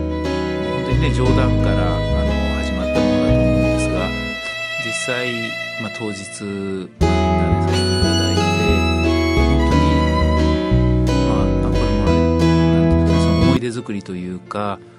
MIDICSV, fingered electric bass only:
0, 0, Header, 1, 2, 480
1, 0, Start_track
1, 0, Key_signature, 4, "major"
1, 0, Tempo, 675676
1, 1138, Time_signature, 4, 2, 24, 8
1, 9638, End_track
2, 0, Start_track
2, 0, Title_t, "Fingered electric bass"
2, 0, Program_c, 0, 33
2, 0, Note_on_c, 0, 39, 76
2, 626, Note_off_c, 0, 39, 0
2, 650, Note_on_c, 0, 35, 77
2, 875, Note_off_c, 0, 35, 0
2, 892, Note_on_c, 0, 32, 94
2, 1467, Note_off_c, 0, 32, 0
2, 1492, Note_on_c, 0, 37, 82
2, 2308, Note_off_c, 0, 37, 0
2, 2335, Note_on_c, 0, 35, 92
2, 3030, Note_off_c, 0, 35, 0
2, 4978, Note_on_c, 0, 40, 99
2, 5311, Note_off_c, 0, 40, 0
2, 5339, Note_on_c, 0, 42, 93
2, 5671, Note_off_c, 0, 42, 0
2, 5697, Note_on_c, 0, 42, 98
2, 6150, Note_off_c, 0, 42, 0
2, 6170, Note_on_c, 0, 40, 103
2, 6627, Note_off_c, 0, 40, 0
2, 6654, Note_on_c, 0, 37, 99
2, 6877, Note_off_c, 0, 37, 0
2, 6896, Note_on_c, 0, 39, 97
2, 7229, Note_off_c, 0, 39, 0
2, 7253, Note_on_c, 0, 39, 93
2, 7477, Note_off_c, 0, 39, 0
2, 7609, Note_on_c, 0, 35, 97
2, 8065, Note_off_c, 0, 35, 0
2, 8091, Note_on_c, 0, 30, 95
2, 8315, Note_off_c, 0, 30, 0
2, 8332, Note_on_c, 0, 30, 86
2, 8555, Note_off_c, 0, 30, 0
2, 8572, Note_on_c, 0, 40, 101
2, 9145, Note_off_c, 0, 40, 0
2, 9173, Note_on_c, 0, 40, 84
2, 9505, Note_off_c, 0, 40, 0
2, 9532, Note_on_c, 0, 42, 93
2, 9638, Note_off_c, 0, 42, 0
2, 9638, End_track
0, 0, End_of_file